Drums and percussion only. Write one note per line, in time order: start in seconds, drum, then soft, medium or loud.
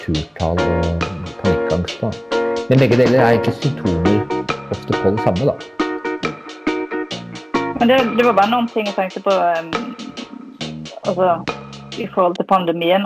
0.15 closed hi-hat medium
0.40 closed hi-hat medium
0.58 closed hi-hat medium
0.83 closed hi-hat medium
1.01 kick loud
1.01 cross-stick medium
1.01 closed hi-hat medium
1.26 closed hi-hat medium
1.45 closed hi-hat medium
1.70 closed hi-hat medium
1.88 closed hi-hat medium
2.12 closed hi-hat soft
2.32 closed hi-hat medium
2.56 closed hi-hat medium
2.75 kick loud
2.75 snare medium
2.91 snare medium
3.05 snare medium
3.19 mid tom medium
3.33 floor tom medium
3.48 floor tom medium
3.62 closed hi-hat medium
3.86 closed hi-hat medium
4.06 closed hi-hat medium
4.31 closed hi-hat soft
4.49 kick loud
4.49 cross-stick loud
4.49 closed hi-hat medium
4.74 closed hi-hat soft
4.92 closed hi-hat medium
5.17 closed hi-hat soft
5.36 closed hi-hat medium
5.60 closed hi-hat soft
5.80 closed hi-hat medium
6.05 closed hi-hat soft
6.23 kick loud
6.23 cross-stick loud
6.23 closed hi-hat medium
6.49 closed hi-hat soft
6.67 closed hi-hat medium
7.11 closed hi-hat medium
7.35 closed hi-hat medium
7.55 closed hi-hat medium
7.80 closed hi-hat soft
7.98 kick loud
7.98 cross-stick loud
7.98 closed hi-hat medium
8.23 closed hi-hat soft
8.42 closed hi-hat medium
8.68 closed hi-hat soft
8.86 closed hi-hat medium
9.10 closed hi-hat soft
9.30 closed hi-hat medium
9.55 closed hi-hat soft
9.73 kick loud
9.73 cross-stick loud
9.73 closed hi-hat medium
9.99 closed hi-hat medium
10.17 closed hi-hat medium
10.61 closed hi-hat medium
10.85 closed hi-hat medium
11.05 closed hi-hat medium
11.48 kick loud
11.48 cross-stick loud
11.48 closed hi-hat medium
11.73 closed hi-hat soft
11.92 closed hi-hat medium